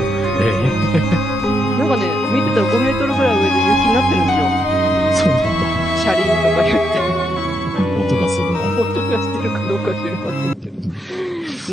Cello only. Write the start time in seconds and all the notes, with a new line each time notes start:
Already playing: G2
0.64 G#2
1.44 G#2
2.24 G#2
3.10 F#2
3.88 F#2
4.65 F#2
5.43 E2
6.19 E2
6.97 E2
7.75 F#2
8.54 G2
9.38 G#2
10.26 C#3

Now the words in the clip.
ええ うん、なんかね、見てたら5メートルぐらい上で雪になってるんですよ。そうなんだ。車輪とか言って。音がするの？音がしてるかどうか知りませんけど。